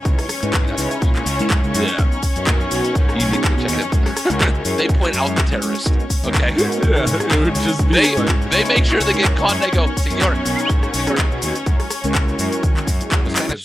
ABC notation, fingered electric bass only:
X:1
M:4/4
L:1/16
Q:"Swing 16ths" 1/4=124
K:B
V:1 name="Fingered electric bass" clef=bass
C,, z2 G,,2 z C,, z A,, z C,, z F,, C, F,, z | B,,, z2 F,,2 z B,,, z G,, z B,,, z D,, B,, D,, z | F,, z2 C,,2 z F,, z E,, z F,,2 z4 | G,, z2 D,,2 z G,, z D, z G,, z C, G,,, C,, z |
C,, z2 G,,2 z C,, z A,, z C,, z F,, C, F,, z | B,,, z2 F,,2 z B,,, z G,, z B,,, z D,, B,, D,, z | F,, z2 C,,2 z F,, z D, z F,, z E,, F,, z C,, |]